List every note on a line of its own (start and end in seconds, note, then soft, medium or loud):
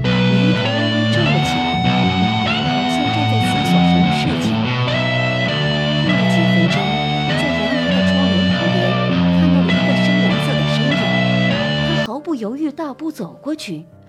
0.04 0.53 B1 loud
0.04 0.65 B4 loud
0.53 1.13 A2 loud
0.66 1.27 D5 medium
1.13 1.43 D2 loud
1.26 2.46 F#5 loud
1.44 1.73 E2 loud
1.74 1.83 B1 medium
1.84 2.03 B1 loud
2.04 2.22 F#2 loud
2.22 2.44 A2 loud
2.44 2.63 D2 loud
2.44 4.23 F#5 medium
2.64 3.05 E2 loud
3.05 3.42 A2 loud
3.42 3.54 B1 loud
3.54 3.65 D2 medium
3.65 4.02 F2 medium
4.03 4.25 D2 medium
4.25 4.44 E2 loud
4.45 4.63 A2 loud
4.65 4.86 B2 loud
4.87 5.46 B1 loud
4.87 5.48 E5 medium
5.46 6.05 D2 loud
5.46 6.09 D5 medium
6.06 6.66 B1 medium
6.06 6.65 E5 medium
6.67 7.27 D2 loud
6.67 7.31 F#5 loud
7.28 7.88 E2 loud
7.28 7.77 E5 loud
7.77 7.91 D5 loud
7.89 8.49 F#2 loud
7.89 9.07 D5 medium
8.49 9.09 B1 medium
9.10 9.70 F2 loud
9.70 10.30 B1 loud
9.70 10.27 E5 loud
10.30 10.90 D2 loud
10.30 10.91 D5 medium
10.90 11.50 B1 medium
10.90 11.50 E5 loud
11.50 12.06 D2 loud
11.50 12.06 D5 medium